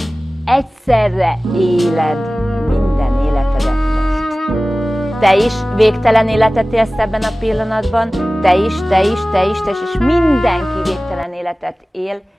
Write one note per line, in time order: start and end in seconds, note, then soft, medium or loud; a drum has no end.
0.00 0.55 D#2 medium
0.00 0.88 F#3 soft
0.00 0.89 B3 soft
0.00 0.90 D#4 soft
0.00 0.90 F4 soft
0.00 0.91 A4 soft
0.59 muted upright bass stroke soft
0.87 2.34 A#1 medium
0.87 brush sweep soft
1.44 4.46 G#3 soft
1.44 4.49 A#3 soft
1.49 2.66 C#4 soft
1.49 4.50 F4 soft
1.55 2.70 A#4 soft
1.78 snare soft
1.78 hi-hat pedal soft
1.83 2.70 A#3 medium
2.38 2.67 G#1 soft
2.68 4.15 F1 medium
2.68 2.75 C4 soft
2.68 4.49 C#4 soft
2.68 4.50 D#4 soft
2.68 4.50 G#4 soft
2.68 4.51 A#4 soft
2.68 brush sweep soft
2.73 3.64 C#4 medium
3.59 4.55 D#4 medium
3.59 snare soft
3.59 hi-hat pedal soft
4.19 muted upright bass stroke soft
4.48 5.36 A#1 medium
4.48 8.13 G#3 soft
4.48 6.29 B3 soft
4.48 6.30 D4 soft
4.48 8.15 F4 soft
4.48 brush sweep soft
4.53 5.14 D4 medium
4.53 8.12 A#4 soft
5.12 6.32 B3 medium
5.39 6.27 A1 medium
5.39 snare soft
5.39 hi-hat pedal soft
6.30 7.49 F1 medium
6.30 8.13 B3 soft
6.30 8.14 D4 soft
6.30 8.14 G#4 soft
6.30 brush sweep soft
6.92 7.39 G#5 soft
7.21 7.79 F5 soft
7.21 snare soft
7.21 hi-hat pedal soft
7.51 7.81 B1 soft
7.51 7.99 D5 soft
7.82 8.12 E2 soft
7.82 8.30 B4 soft
7.82 snare soft
8.12 9.61 D#2 medium
8.12 11.23 F#3 soft
8.12 11.23 C#4 soft
8.12 11.23 D#4 soft
8.12 11.23 A#4 soft
8.12 11.23 F5 soft
8.12 brush sweep soft
8.12 snare soft
8.18 8.80 D#4 medium
8.78 9.12 F#4 medium
9.04 snare soft
9.04 hi-hat pedal soft
9.10 9.73 G#4 medium
9.64 muted upright bass stroke soft
9.71 9.98 F#4 medium
9.94 11.23 A#1 medium
9.94 brush sweep soft
10.00 10.63 F4 medium
10.62 10.93 D#4 medium
10.85 snare soft
10.85 hi-hat pedal soft
10.91 11.23 C#4 medium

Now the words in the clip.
egyszerre éled minden életedet most. Te is végtelen életet élsz ebben a pillanatban, te is, te is, te is, te is, és mindenki végtelen életet él.